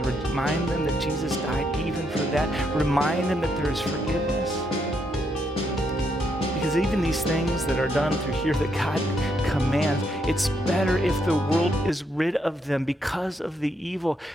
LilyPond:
<<
  \new Staff \with { instrumentName = "Clean electric guitar" } { \time 4/4 \key f \dorian \tempo 4 = 141 aes'8 g'4 bes'8 bes'8 aes'8 g'8 bes'8 | g'8 f'4 aes'8 aes'8 g'8 f'8 aes'8 | bes'8 aes'4 c''8 c''8 aes'8 f'8 aes'8 | aes'8 g'4 bes'8 bes'8 aes'8 g'8 bes'8 |
aes'8 g'4 bes'8 bes'8 aes'8 g'8 bes'8 | b'8 g'4 b'8 b'8 aes'8 g'8 b'8 | b'8 g'4 b'8 b'8 aes'8 g'8 b'8 | }
  \new Staff \with { instrumentName = "Twelve-string acoustic guitar" } { \time 4/4 \key f \dorian <ees bes c' g'>8. <bes c' g'>8. <c ees bes c' g'>8. <bes c' g'>4 <bes c' g'>8. | <ees aes c' f'>8. <ees aes c' f'>8. <f, c ees aes c' f'>8. <ees aes c' f'>4 <ees aes c' f'>8. | <ees aes c' f'>8. <ees aes c' f'>8. <f, c ees aes c' f'>8. <ees aes c' f'>4 <ees aes c' f'>8. | <ees bes c' g'>8. <bes c' g'>8. <c ees bes c' g'>8. <bes c' g'>4 <bes c' g'>8. |
<ees bes c' g'>8. <bes c' g'>8. <c ees bes c' g'>8. <bes c' g'>4 <bes c' g'>8. | <f b d' g'>8. <f b d' g'>8. <g, d f b d' g'>8. <f b d' g'>4 <f b d' g'>8. | <f b d' g'>8. <f b d' g'>8. <g, d f b d' g'>8. <f b d' g'>4 <f b d' g'>8. | }
  \new Staff \with { instrumentName = "Tine electric piano" } { \clef bass \time 4/4 \key f \dorian c,4 c,8 c,8 c,8 c,8 c,8 ees,8 | f,4 f,8 f,8 f,8 f,8 f,8 ees,8 | f,4 f,8 f,8 f,8 f,8 f,8 bes,,8 | c,4 c,8 c,8 c,8 c,8 c,8 bes,,8 |
c,4 c,8 c,8 c,8 c,8 c,8 f,8 | g,4 g,8 g,8 g,8 g,8 g,8 f,8 | g,4 g,8 g,8 g,8 g,8 g,8 g,8 | }
  \new DrumStaff \with { instrumentName = "Drums" } \drummode { \time 4/4 <hh bd>8 <hh bd>8 <hh sn>8 <hh bd>8 <hh bd>8 hh8 <hh sn>8 <hh bd>8 | <hh bd>8 hh8 <hh sn>8 <hh bd>8 <hh bd>8 <hh bd>8 <hh sn>8 hh8 | <hh bd>8 <hh bd>8 <hh sn>8 <hh bd>8 <hh bd>8 <hh sn>8 <hh sn>8 <hh bd>8 | <hh bd>8 hh8 <hh sn>8 <hh bd>8 <hh bd>8 <hh bd sn>8 <hh sn>8 hh8 |
<hh bd>8 <hh bd>8 <hh sn>8 <hh bd>8 <hh bd>8 <hh sn>8 <hh sn>8 <hh bd>8 | <hh bd>8 hh8 <hh sn>8 <hh bd>8 <hh bd>8 <hh bd sn>8 <hh sn>8 hh8 | <hh bd>8 <hh bd>8 <hh sn>8 <hh bd>8 <hh bd>8 hh8 <hh sn>8 <hh bd>8 | }
>>